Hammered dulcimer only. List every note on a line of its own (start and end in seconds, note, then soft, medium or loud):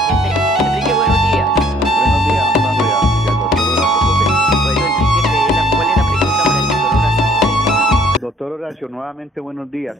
0.33 0.51 A3 soft
0.33 0.51 C#4 soft
0.33 0.51 F#4 soft
0.33 0.52 A4 medium
0.82 1.00 A3 medium
0.82 1.00 C#4 medium
0.82 1.00 F#4 soft
0.82 1.01 A4 medium
1.31 1.49 A3 medium
1.31 1.49 C#4 medium
1.31 1.49 F#4 medium
1.31 1.50 A4 medium
1.79 1.97 A3 medium
1.79 1.98 C#4 soft
1.79 1.98 F#4 soft
1.79 1.99 A4 medium
2.29 2.47 A3 medium
2.29 2.47 C#4 soft
2.29 2.47 F#4 soft
2.29 2.48 A4 medium
2.78 2.95 A3 medium
2.78 2.95 C#4 medium
2.78 2.96 F#4 medium
2.78 2.96 A4 medium
3.26 3.44 A3 soft
3.26 3.45 C#4 soft
3.26 3.45 E4 soft
3.26 3.45 A4 medium
3.75 3.93 A3 medium
3.75 3.94 C#4 medium
3.75 3.94 E4 medium
3.75 3.94 A4 medium
4.25 4.42 A3 medium
4.25 4.42 C#4 medium
4.25 4.43 F#4 medium
4.25 4.43 A4 medium
4.75 4.92 A3 soft
4.75 4.92 C#4 soft
4.75 4.92 F#4 soft
4.75 4.92 A4 medium
5.23 5.40 A3 medium
5.23 5.40 C#4 soft
5.23 5.41 E4 soft
5.23 5.41 A4 medium
5.71 5.89 A3 medium
5.71 5.89 C#4 medium
5.71 5.89 E4 medium
5.71 5.90 A4 medium
6.19 6.37 A3 medium
6.19 6.37 C#4 medium
6.19 6.38 F#4 soft
6.19 6.38 A4 medium
6.68 6.86 A3 medium
6.68 6.86 C#4 soft
6.68 6.86 F#4 medium
6.68 6.86 A4 medium
7.16 7.34 A3 medium
7.16 7.34 C#4 soft
7.16 7.35 E4 soft
7.16 7.35 A4 medium
7.64 7.82 A3 medium
7.64 7.83 C#4 medium
7.64 7.83 E4 medium
7.64 7.84 A4 medium